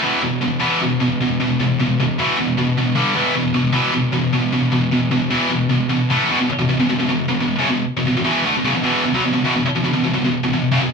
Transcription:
X:1
M:4/4
L:1/16
Q:1/4=153
K:G
V:1 name="Distorted electric guitar" clef=bass
[E,,B,,E,]2 [E,,B,,]2 [E,,B,,]2 [E,,B,,E,]2 [E,,B,,]2 [E,,B,,]2 [E,,B,,]2 [E,,B,,]2 | [E,,B,,]2 [E,,B,,]2 [E,,B,,]2 [E,,B,,E,]2 [E,,B,,]2 [E,,B,,]2 [E,,B,,]2 [G,,D,G,]2 | [E,,B,,E,]2 [E,,B,,]2 [E,,B,,]2 [E,,B,,E,]2 [E,,B,,]2 [E,,B,,]2 [E,,B,,]2 [E,,B,,]2 | [E,,B,,]2 [E,,B,,]2 [E,,B,,]2 [E,,B,,E,]2 [E,,B,,]2 [E,,B,,]2 [E,,B,,]2 [A,,E,A,]2 |
[E,,B,,] [E,,B,,] z [E,,B,,] [E,,B,,] [E,,B,,] [E,,B,,] [E,,B,,] [E,,B,,]2 [E,,B,,] [E,,B,,]2 [F,,^C,] [E,,B,,]2 | z [E,,B,,] [E,,B,,] [E,,B,,] [E,,B,,E,]2 [D,A,] [E,,B,,] [F,,^C,] [E,,B,,] [E,,B,,E,]2 [E,,B,,] [B,,F,] [E,,B,,] [E,,B,,] | [E,,B,,] [E,,B,,] z [E,,B,,] [E,,B,,] [E,,B,,] [E,,B,,] [E,,B,,] [E,,B,,]2 [E,,B,,] [E,,B,,]2 [F,,^C,] [E,,B,,]2 |]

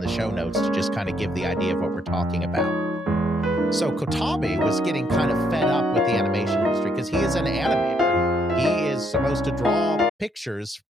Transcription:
X:1
M:4/4
L:1/8
Q:"Swing" 1/4=119
K:Bbm
V:1 name="Grand piano"
z2 d3 B2 z | z2 d3 =B2 z | z [=E=e] [_EGB_e]2 [DGBd]2 [Gdeg] [FBdf]- | [FBdf] [=E=e] [_E_e]2 [Dd]2 [=Gc=e=g] [FAcf]- |
[FAcf] [=E=e] [Ac_e]2 [Dd]2 [Aefa] [FB=df] |]
V:2 name="Grand piano" clef=bass
[B,,,B,,]2 [A,B,D] z F,,,2 [A,B,D] z | F,,2 [F,A,E] z [=E,,^G,]2 [=E,G,^A,=D] z | [E,,E,]2 [G,DE] z [B,,,B,,]2 [G,DE] z | [=G,,=G,]2 [G,B,F] z [C,,=E,]2 [B,C=E] z |
[F,,F,]2 [A,EF] z C,,2 [A,EF] z |]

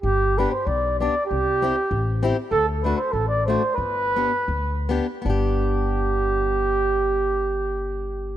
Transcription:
X:1
M:2/4
L:1/16
Q:"Swing" 1/4=90
K:G
V:1 name="Flugelhorn"
G2 B c d2 d2 | G6 z2 | A2 B c A d c2 | B6 z2 |
G8- | G8 |]
V:2 name="Steel-string acoustic guitar"
z2 [B,DG]2 z2 [B,DG]2 | z2 [CEG]2 z2 [CEG]2 | z2 [A,DF]2 z2 [A,DF]2 | z2 [B,DG]2 z2 [B,DG]2 |
[B,DG]8- | [B,DG]8 |]
V:3 name="Upright bass" clef=bass
G,,,4 B,,,4 | C,,4 A,,,4 | D,,4 A,,,4 | G,,,4 D,,4 |
G,,,8- | G,,,8 |]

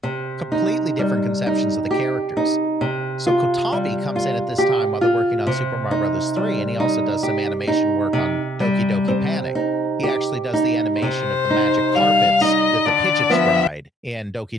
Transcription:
X:1
M:3/4
L:1/8
Q:1/4=67
K:Cm
V:1 name="Violin"
z6 | z6 | z6 | z6 |
c2 f e d =e |]
V:2 name="Nylon-string guitar"
C, E G, E G E | C, F G, F G F | C, E G, E G E | C, G, C E G E |
C, E G, E D, [F,=B,] |]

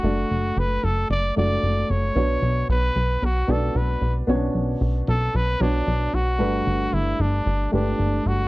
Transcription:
X:1
M:4/4
L:1/16
Q:1/4=113
K:Bm
V:1 name="Trumpet"
F4 B2 A2 d2 d4 c2- | c4 B4 F2 A2 B3 z | z6 A2 B2 D4 F2- | F4 E2 D4 D4 F2 |]
V:2 name="Upright piano"
[A,DFd]8 z2 [A,DFd]6 | [B,DFc]8 z2 [B,DFd]6 | [B,CDFc]8 z2 [B,DFc]6 | [G,A,DB]8 z2 [A,DGB]6 |]
V:3 name="Upright piano" clef=bass
z16 | B,,6 z8 z2 | B,,6 z8 z2 | G,,6 z8 z2 |]
V:4 name="Analog synth bass" clef=bass
F,,,2 F,,,2 F,,,2 F,,,2 F,,,2 F,,,2 F,,,2 F,,,2 | B,,,2 B,,,2 B,,,2 B,,,2 B,,,2 B,,,2 B,,,2 B,,,2 | B,,,2 B,,,2 B,,,2 B,,,2 B,,,2 B,,,2 B,,,2 B,,,2 | G,,,2 G,,,2 G,,,2 G,,,2 G,,,2 G,,,2 G,,,2 G,,,2 |]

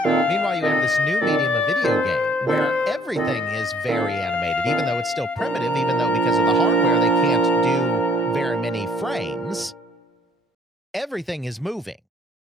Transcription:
X:1
M:4/4
L:1/8
Q:1/4=46
K:Bb
V:1 name="Flute"
f e d c c e f2 | b8 |]
V:2 name="Oboe"
A A A A A A A A | B8 |]
V:3 name="Clarinet"
C C C C C C C C | D8 |]
V:4 name="French horn" clef=bass
E, E, E, E, E, E, E, E, | F,8 |]
V:5 name="Bassoon" clef=bass
B,, B,, B,, B,, B,, B,, B,, B,, | B,,8 |]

